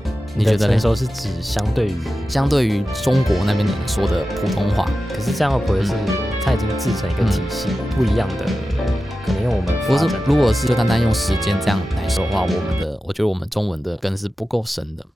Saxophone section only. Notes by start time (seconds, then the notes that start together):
2.86 D5
3.09 C5
3.26 C4 E4 A4
3.64 G4
3.88 G4
4.05 C4 D#4 A4
4.45 A4
4.69 F4 C5
6.08 D5
6.30 C#5
6.47 C4 F4 A4
6.87 G4
7.10 G4
7.28 C4 F4 A4
7.68 A4
7.91 E4 G4 C5
9.68 A4 D5
10.09 D5
10.31 D5
10.49 A4 C5
11.13 D5
11.29 G4 A4 C#5
11.52 A#4
11.69 C#4 A4
12.08 G4 A4 C#5
12.32 C#5
12.49 D5
12.72 C#5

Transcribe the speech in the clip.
你觉得呢的成？熟是指相对于，相对于中国那边的人说的普通话，可是这样会不会嗯是它已经制成一个体系的、不一样的？可能用我们不是如果是就单单用时间这样来说的话，我们的我觉得我们中文的根是不够深的。